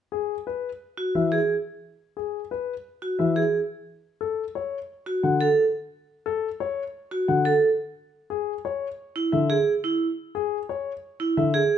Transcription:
0.12 0.34 G#4 soft
0.47 0.69 B4 soft
0.97 1.20 F#4 soft
1.15 1.37 E3 soft
1.15 1.37 E5 soft
1.32 1.54 G#4 medium
2.17 2.39 G#4 soft
2.51 2.73 B4 soft
3.02 3.24 F#4 soft
3.19 3.41 E3 soft
3.19 3.41 E5 soft
3.36 3.58 G#4 medium
4.21 4.43 A4 soft
4.55 4.77 C#5 soft
5.06 5.29 F#4 soft
5.23 5.46 D3 soft
5.23 5.46 F#5 soft
5.41 5.63 A4 medium
6.26 6.48 A4 medium
6.60 6.82 C#5 soft
7.11 7.33 F#4 soft
7.28 7.50 D3 soft
7.28 7.50 F#5 soft
7.45 7.67 A4 medium
8.30 8.52 G#4 medium
8.65 8.87 C#5 soft
9.16 9.38 E4 medium
9.32 9.55 D3 soft
9.32 9.55 E5 medium
9.50 9.72 G#4 medium
9.84 10.06 E4 medium
10.35 10.57 G#4 medium
10.69 10.91 C#5 soft
11.20 11.42 E4 soft
11.37 11.59 D3 soft
11.37 11.59 E5 medium
11.54 11.76 G#4 medium

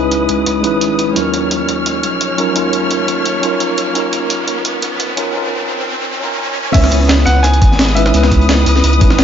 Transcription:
0.00 0.28 C#2 loud
0.00 0.61 G#3 medium
0.00 0.62 C#4 medium
0.00 0.64 D#4 medium
0.00 0.65 E4 medium
0.00 0.67 B4 loud
0.00 1.12 B4 medium
0.00 1.12 D#6 medium
0.00 riser medium
0.11 closed hi-hat medium
0.29 0.45 C#2 medium
0.29 closed hi-hat medium
0.46 0.65 C#2 medium
0.46 closed hi-hat medium
0.61 1.15 G#1 medium
0.61 1.13 G#3 medium
0.61 1.13 C#4 medium
0.61 1.14 D#4 medium
0.61 closed hi-hat medium
0.65 1.15 E4 medium
0.65 1.16 B4 loud
0.81 closed hi-hat medium
0.99 closed hi-hat medium
1.13 1.67 D#2 loud
1.13 2.35 F#3 medium
1.13 2.36 C#4 medium
1.13 2.36 D#4 medium
1.13 5.31 C#5 medium
1.13 5.31 F6 medium
1.13 closed hi-hat medium
1.18 2.37 F4 medium
1.18 2.38 A#4 medium
1.34 closed hi-hat medium
1.51 closed hi-hat medium
1.69 2.05 D#2 medium
1.69 closed hi-hat medium
1.86 closed hi-hat medium
2.03 2.54 A#1 medium
2.03 closed hi-hat medium
2.21 closed hi-hat medium
2.37 2.51 F#3 medium
2.37 2.53 C#4 medium
2.37 2.54 D#4 medium
2.37 2.54 F4 medium
2.37 2.54 A#4 loud
2.37 closed hi-hat medium
2.53 3.07 D#2 loud
2.53 3.39 F#3 medium
2.53 3.40 C#4 medium
2.53 3.41 D#4 medium
2.53 closed hi-hat medium
2.57 3.42 F4 medium
2.57 3.42 A#4 medium
2.73 closed hi-hat medium
2.91 closed hi-hat medium
3.08 3.24 D#2 medium
3.08 closed hi-hat medium
3.25 3.45 D#2 medium
3.25 closed hi-hat medium
3.40 3.94 A#1 loud
3.40 3.91 F#3 medium
3.40 3.93 C#4 medium
3.40 3.93 D#4 medium
3.40 closed hi-hat medium
3.44 3.94 F4 medium
3.44 3.95 A#4 loud
3.60 closed hi-hat medium
3.78 closed hi-hat medium
3.92 4.46 D#2 loud
3.92 5.14 F#3 medium
3.92 5.15 C#4 medium
3.92 5.15 D#4 medium
3.92 closed hi-hat medium
3.97 5.16 F4 medium
3.97 5.17 A#4 medium
4.13 closed hi-hat medium
4.30 closed hi-hat loud
4.48 4.84 D#2 loud
4.48 closed hi-hat medium
4.65 closed hi-hat medium
4.82 5.33 A#1 medium
4.82 closed hi-hat medium
5.00 closed hi-hat loud
5.16 5.31 F#3 medium
5.16 5.32 C#4 medium
5.16 5.33 D#4 medium
5.16 5.33 F4 medium
5.16 5.34 A#4 loud
5.16 closed hi-hat medium
5.32 6.18 F#3 medium
5.32 6.19 C#4 medium
5.32 6.20 D#4 medium
5.36 6.21 F4 medium
5.36 6.21 A#4 medium
6.19 6.71 F#3 medium
6.19 6.72 C#4 medium
6.19 6.72 D#4 medium
6.23 6.73 F4 medium
6.23 6.74 A#4 loud
6.71 7.25 C#2 loud
6.71 7.93 G#3 medium
6.71 7.95 B3 medium
6.71 7.94 C#4 medium
6.71 9.23 B4 medium
6.71 7.22 E5 medium
6.71 9.23 D#6 medium
6.71 kick loud
6.71 closed hi-hat loud
6.71 crash loud
6.76 7.95 E4 medium
6.76 7.96 B4 medium
6.84 snare soft
6.91 closed hi-hat medium
7.09 snare loud
7.09 closed hi-hat loud
7.09 closed hi-hat medium
7.19 snare soft
7.26 7.63 C#2 medium
7.26 7.44 F#5 loud
7.26 snare soft
7.26 closed hi-hat medium
7.43 7.97 G#5 loud
7.43 snare soft
7.43 closed hi-hat medium
7.43 closed hi-hat loud
7.53 closed hi-hat soft
7.62 8.13 G#1 medium
7.62 kick loud
7.62 closed hi-hat medium
7.72 snare soft
7.79 snare loud
7.79 closed hi-hat medium
7.88 snare medium
7.88 closed hi-hat soft
7.95 8.10 G#3 medium
7.95 8.11 C#4 medium
7.95 8.12 D#4 medium
7.95 8.12 E4 medium
7.95 8.13 B4 loud
7.95 8.44 E5 medium
7.95 closed hi-hat medium
8.06 snare medium
8.11 8.65 C#2 loud
8.11 8.97 G#3 medium
8.11 8.99 B3 medium
8.11 8.98 C#4 medium
8.11 closed hi-hat medium
8.15 9.00 E4 medium
8.15 9.01 B4 medium
8.23 snare medium
8.23 snare soft
8.31 kick medium
8.31 closed hi-hat medium
8.41 closed hi-hat soft
8.49 snare loud
8.49 closed hi-hat medium
8.66 8.82 C#2 loud
8.66 closed hi-hat medium
8.66 open hi-hat medium
8.76 snare soft
8.84 9.03 C#2 medium
8.84 closed hi-hat medium
8.93 closed hi-hat soft
8.98 9.18 G#1 loud
8.98 9.23 G#3 medium
8.98 9.23 C#4 medium
8.98 9.23 D#4 medium
8.98 kick loud
8.98 closed hi-hat medium
9.03 9.23 E4 medium
9.03 9.23 B4 loud
9.10 snare soft
9.10 snare medium
9.18 9.23 G#1 medium
9.18 snare loud
9.18 closed hi-hat medium
9.18 open hi-hat medium

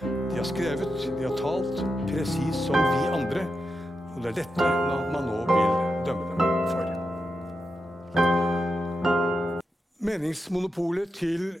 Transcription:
0.00 1.74 C2 soft
0.00 2.27 C5 medium
0.05 0.45 C3 soft
0.32 0.71 F3 soft
0.56 0.96 C4 soft
0.81 1.20 G#4 soft
1.05 1.44 C4 soft
1.29 1.69 G#4 soft
1.54 1.78 C4 soft
1.78 2.73 C2 soft
2.02 2.42 G2 soft
2.28 2.67 E3 soft
2.53 2.72 C4 soft
2.71 4.55 F2 medium
2.71 4.55 F3 soft
2.71 4.56 C4 soft
2.71 4.56 G#4 soft
2.71 4.56 G5 medium
2.71 4.56 C6 medium
2.71 4.60 G6 medium
4.56 5.44 F2 medium
4.56 5.46 F3 soft
4.56 5.47 C4 soft
4.56 5.47 G#4 soft
4.56 5.46 F5 medium
4.56 5.46 C6 medium
4.56 5.49 F6 medium
5.46 6.35 F2 medium
5.46 6.36 G3 soft
5.46 6.37 C4 soft
5.46 6.38 A#4 soft
5.46 6.37 C5 medium
5.46 6.37 G5 medium
5.46 6.39 C6 medium
6.37 8.13 F2 medium
6.37 8.13 G3 soft
6.37 8.14 C4 soft
6.37 8.15 A#4 soft
6.37 7.71 E5 medium
6.37 7.71 C6 medium
6.37 7.74 E6 medium
8.14 9.01 F2 medium
8.14 9.02 F3 soft
8.14 9.03 C4 soft
8.14 9.04 G#4 soft
8.14 9.03 G5 medium
8.14 9.03 C6 medium
8.14 9.06 G6 medium
9.02 9.61 F2 soft
9.02 9.61 F3 soft
9.02 9.61 C4 soft
9.02 9.61 F5 medium
9.02 9.61 C6 medium
9.02 9.61 F6 medium
9.06 9.61 G#4 soft

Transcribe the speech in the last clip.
De har skrevet, de har talt, presis som vi andre. Og det er dette man nå vil dømme dem for. Meningsmonopolet til